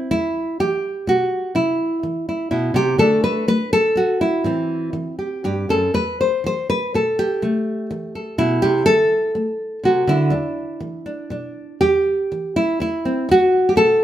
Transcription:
0.11 0.56 E2 medium
0.11 0.60 E4 medium
0.60 1.04 E3 soft
0.60 1.55 G4 medium
1.07 1.51 B2 medium
1.07 1.56 F#4 medium
1.55 1.98 C3 medium
1.55 2.28 E4 medium
2.03 2.47 E3 soft
2.29 2.50 E4 soft
2.51 2.74 B2 medium
2.51 2.75 E4 medium
2.74 2.98 C3 medium
2.74 2.99 G4 medium
2.98 3.43 D3 medium
2.98 3.47 A3 soft
2.98 4.43 D4 medium
2.98 3.23 A4 loud
3.24 3.47 B4 medium
3.48 3.92 A3 medium
3.48 3.72 B4 loud
3.73 4.21 A4 loud
3.95 4.40 A2 medium
3.95 4.46 F#4 medium
4.21 5.18 E4 medium
4.44 4.89 A2 medium
4.44 4.93 E3 soft
4.44 5.92 C4 soft
4.93 5.39 E3 soft
5.19 5.44 G4 soft
5.44 5.69 G2 medium
5.44 5.70 G4 medium
5.69 5.94 F#2 medium
5.69 5.94 A4 medium
5.94 6.40 E2 medium
5.94 6.20 B4 medium
6.21 6.45 C5 medium
6.44 6.89 E3 soft
6.44 6.69 C5 medium
6.70 6.95 B4 loud
6.94 7.39 B2 medium
6.94 7.44 A4 medium
7.19 8.61 G4 medium
7.42 7.86 C3 medium
7.42 9.34 A3 soft
7.91 8.34 E3 medium
8.15 8.38 A4 soft
8.38 8.63 B2 medium
8.38 8.85 E4 medium
8.62 8.87 C3 medium
8.62 8.87 G4 loud
8.86 9.30 D3 medium
8.86 10.07 A4 loud
9.35 9.79 A3 medium
9.84 10.07 C3 medium
9.84 10.33 F#4 medium
10.07 10.32 D3 medium
10.07 11.80 E4 medium
10.30 10.75 E2 medium
10.30 11.05 D4 soft
10.80 11.26 E3 medium
11.06 11.30 D4 soft
11.30 11.76 B2 medium
11.30 11.78 D4 soft
11.81 12.26 E2 medium
11.81 12.55 G4 medium
12.32 12.76 E3 soft
12.56 12.80 E4 medium
12.80 13.24 E2 medium
12.80 13.29 E4 medium
13.05 13.26 C4 soft
13.29 13.72 E2 medium
13.29 14.04 F#4 loud
13.69 13.76 G4 medium
13.76 14.04 B2 medium
13.76 14.04 A4 loud

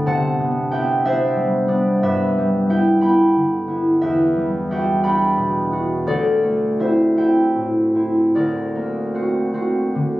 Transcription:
0.00 0.39 B3 soft
0.00 0.71 D4 medium
0.00 0.91 B4 medium
0.00 1.05 C5 medium
0.00 0.90 D5 medium
0.00 0.72 E5 medium
0.00 0.70 G5 medium
0.00 3.00 B5 medium
0.06 2.07 C3 medium
0.06 2.07 F#5 medium
0.06 1.18 A5 medium
0.40 0.70 B3 soft
0.71 1.04 B3 soft
0.71 1.05 D4 medium
0.71 1.04 E5 medium
0.71 2.69 G5 medium
1.05 1.67 B3 medium
1.05 1.67 D4 medium
1.05 2.07 C5 medium
1.05 2.02 E5 medium
1.36 2.37 G3 medium
1.68 2.68 B3 medium
1.68 4.70 D4 medium
2.03 4.04 G2 medium
2.03 4.02 B4 medium
2.03 2.69 E5 loud
2.38 4.35 G3 medium
2.69 3.00 B3 medium
2.69 3.00 E4 medium
2.69 4.00 E5 medium
2.69 3.01 G5 medium
3.01 3.67 B3 medium
3.01 3.68 E4 medium
3.01 4.70 G5 medium
3.01 5.02 B5 loud
3.36 4.05 D3 soft
3.68 6.11 B3 medium
3.68 6.79 E4 medium
4.02 6.11 E2 medium
4.02 6.11 B4 medium
4.02 4.71 E5 loud
4.36 8.26 G3 medium
4.71 5.03 D4 medium
4.71 5.03 F#4 soft
4.71 6.79 E5 medium
4.71 5.04 G5 medium
5.04 5.71 D4 medium
5.04 5.71 F#4 medium
5.04 7.16 G5 medium
5.04 6.10 B5 loud
5.37 6.10 B2 soft
5.72 9.62 D4 soft
5.72 6.11 F#4 medium
6.07 8.34 D2 medium
6.07 8.38 A4 medium
6.07 8.34 D5 medium
6.44 8.38 A3 soft
6.79 7.16 C4 soft
6.79 7.16 E4 soft
6.79 10.19 C5 medium
6.79 7.16 E5 medium
7.16 7.94 C4 soft
7.16 7.94 E4 medium
7.16 8.39 E5 medium
7.16 8.39 G5 medium
7.55 8.38 A2 soft
7.95 9.13 C4 soft
7.95 8.38 E4 medium
8.35 10.19 D2 medium
8.35 10.19 A#4 medium
8.35 10.19 D5 medium
8.75 10.19 A#3 soft
9.14 9.53 C4 soft
9.14 9.53 F#4 soft
9.54 10.19 C4 soft
9.54 10.19 F#4 soft
9.95 10.19 D3 soft

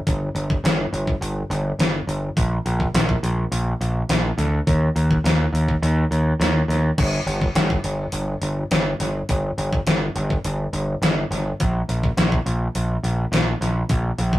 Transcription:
0.07 0.28 G1 loud
0.07 kick loud
0.07 open hi-hat medium
0.35 0.56 G1 medium
0.35 open hi-hat medium
0.50 kick medium
0.64 0.85 G1 loud
0.64 snare loud
0.64 open hi-hat medium
0.93 1.14 G1 loud
0.93 open hi-hat medium
1.07 kick medium
1.21 1.42 G1 medium
1.21 open hi-hat medium
1.50 1.71 G1 loud
1.50 open hi-hat medium
1.79 2.00 G1 medium
1.79 snare loud
1.79 open hi-hat medium
2.07 2.28 G1 medium
2.07 open hi-hat medium
2.37 2.58 A#1 loud
2.37 kick loud
2.37 open hi-hat medium
2.66 2.86 A#1 medium
2.66 open hi-hat medium
2.80 kick medium
2.94 3.15 A#1 loud
2.94 snare loud
2.94 open hi-hat loud
3.09 kick medium
3.23 3.44 A#1 loud
3.23 open hi-hat medium
3.52 3.73 A#1 medium
3.52 open hi-hat medium
3.81 4.02 A#1 medium
3.81 open hi-hat medium
4.09 4.30 A#1 loud
4.09 snare loud
4.09 open hi-hat medium
4.38 4.59 D2 medium
4.38 snare soft
4.38 open hi-hat medium
4.67 4.88 D#2 loud
4.67 kick loud
4.67 open hi-hat medium
4.96 5.17 D#2 medium
4.96 open hi-hat medium
5.11 kick medium
5.24 5.45 D#2 loud
5.24 snare loud
5.24 open hi-hat medium
5.53 5.74 D#2 medium
5.53 open hi-hat medium
5.68 kick medium
5.82 6.03 D#2 loud
5.82 open hi-hat medium
6.11 6.32 D#2 medium
6.11 open hi-hat medium
6.40 6.61 D#2 medium
6.40 snare loud
6.40 open hi-hat medium
6.68 6.90 D#2 medium
6.68 snare soft
6.68 open hi-hat medium
6.98 7.19 G1 loud
6.98 kick loud
6.98 crash medium
7.26 7.48 G1 loud
7.26 open hi-hat medium
7.41 kick loud
7.55 7.77 G1 loud
7.55 snare loud
7.55 open hi-hat medium
7.70 kick medium
7.84 8.05 G1 loud
7.84 open hi-hat medium
8.12 8.34 G1 medium
8.12 open hi-hat medium
8.42 8.63 G1 medium
8.42 open hi-hat medium
8.71 8.92 G1 medium
8.71 snare loud
8.71 open hi-hat medium
9.00 9.21 G1 loud
9.00 snare soft
9.00 open hi-hat medium
9.29 9.50 G1 loud
9.29 kick loud
9.29 open hi-hat medium
9.58 9.79 G1 medium
9.58 open hi-hat medium
9.73 kick medium
9.87 10.08 G1 loud
9.87 snare loud
9.87 open hi-hat medium
10.16 10.37 G1 loud
10.16 open hi-hat medium
10.30 kick loud
10.44 10.66 G1 loud
10.44 open hi-hat medium
10.73 10.94 G1 medium
10.73 open hi-hat medium
11.02 11.23 G1 loud
11.02 snare loud
11.02 open hi-hat medium
11.31 11.52 G1 loud
11.31 snare soft
11.31 open hi-hat medium
11.60 11.81 A#1 loud
11.60 kick loud
11.60 open hi-hat medium
11.89 12.10 A#1 medium
11.89 open hi-hat medium
12.03 kick medium
12.17 12.38 A#1 loud
12.17 snare loud
12.17 open hi-hat medium
12.32 kick medium
12.46 12.67 A#1 loud
12.46 open hi-hat medium
12.75 12.96 A#1 medium
12.75 open hi-hat medium
13.03 13.24 A#1 medium
13.03 open hi-hat medium
13.32 13.53 A#1 loud
13.32 snare loud
13.32 open hi-hat medium
13.61 13.82 A#1 loud
13.61 snare soft
13.61 open hi-hat medium
13.89 14.10 A#1 loud
13.89 kick loud
13.89 open hi-hat medium
14.18 14.39 A#1 medium
14.18 open hi-hat medium
14.33 kick medium

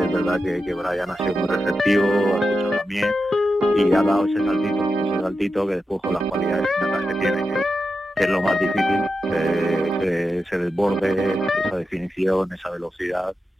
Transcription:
0.00 0.36 G3 medium
0.00 0.36 C4 medium
0.00 0.20 D#4 medium
0.00 0.36 D#4 medium
0.00 0.36 F4 medium
0.20 0.85 D4 medium
0.28 0.57 G#5 medium
0.59 0.87 G5 medium
0.90 1.05 G5 medium
1.06 1.19 F5 medium
1.19 1.31 G3 medium
1.19 1.31 C4 medium
1.19 1.31 D#4 medium
1.19 1.31 G4 medium
1.19 1.47 D#5 medium
1.35 1.45 G3 medium
1.35 1.45 C4 medium
1.35 1.45 D#4 medium
1.35 1.45 G4 medium
1.48 1.79 G3 medium
1.48 1.79 C4 medium
1.48 1.79 D#4 medium
1.48 1.80 A#4 medium
1.48 1.77 C5 medium
1.80 2.36 D5 loud
1.96 2.78 G#3 medium
1.96 2.78 C4 medium
1.96 2.78 F4 medium
1.96 2.78 G#4 medium
2.42 2.72 C5 medium
2.72 2.80 D5 medium
3.02 3.33 C5 medium
3.32 3.60 G#4 medium
3.61 3.73 G#3 medium
3.61 3.73 C4 medium
3.61 3.73 F4 medium
3.61 3.73 G#4 medium
3.61 3.90 G#4 medium
3.78 3.88 G#3 medium
3.78 3.87 C4 medium
3.78 3.87 F4 medium
3.78 3.88 G#4 medium
3.92 4.22 G#3 medium
3.92 4.22 C4 medium
3.92 5.70 D#4 medium
3.92 4.22 F4 medium
3.92 4.22 G#4 medium
4.39 5.20 G3 medium
4.39 5.20 C4 medium
4.39 5.20 D#4 medium
4.39 5.20 G4 medium
6.04 6.15 G3 medium
6.04 6.15 C4 medium
6.04 6.15 D#4 medium
6.04 6.15 G4 medium
6.20 6.30 G3 medium
6.20 6.30 C4 medium
6.20 6.29 D#4 medium
6.20 6.30 G4 medium
6.34 6.65 G3 medium
6.34 6.65 C4 medium
6.34 6.65 D#4 medium
6.34 6.65 G4 medium
6.64 7.07 D5 medium
6.81 7.62 G3 medium
6.81 7.62 C4 medium
6.81 7.62 D#4 medium
6.81 7.62 G4 medium
7.07 7.21 C5 medium
7.25 7.33 C5 medium
7.56 8.12 D5 medium
8.17 8.46 D#5 medium
8.45 8.57 G3 medium
8.45 8.57 C4 medium
8.45 8.57 D#4 medium
8.45 8.57 F4 medium
8.45 8.75 D#5 medium
8.63 8.72 G3 medium
8.63 8.72 C4 medium
8.63 8.72 D#4 medium
8.63 8.72 G4 medium
8.77 9.07 G3 medium
8.77 9.07 C4 medium
8.77 9.07 D#4 medium
8.77 9.07 G4 medium
8.77 11.14 G5 medium
9.23 10.04 G3 medium
9.23 10.04 C4 medium
9.23 10.04 D#4 medium
9.23 10.04 G4 medium
10.88 10.99 G3 medium
10.88 10.99 C4 medium
10.88 10.99 D#4 medium
10.88 10.99 G4 medium
11.04 11.13 G3 medium
11.04 11.13 C4 medium
11.04 11.13 D#4 medium
11.04 11.13 G4 medium
11.18 11.48 G3 medium
11.18 11.48 C4 medium
11.18 11.48 D#4 medium
11.18 11.48 G4 medium
11.48 11.71 D#5 loud
11.64 11.71 G#2 medium
11.64 11.71 A#3 medium
11.64 11.71 C4 medium
11.64 11.71 D#4 medium
11.64 11.71 G4 medium

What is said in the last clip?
es verdad que, que Brian ha sido muy receptivo, ha escuchado también y ha dado ese saltito, ese saltito que después con las cualidades innatas que tiene, que, que es lo más difícil, eh, ese, ese, desborde, esa definición, esa velocidad,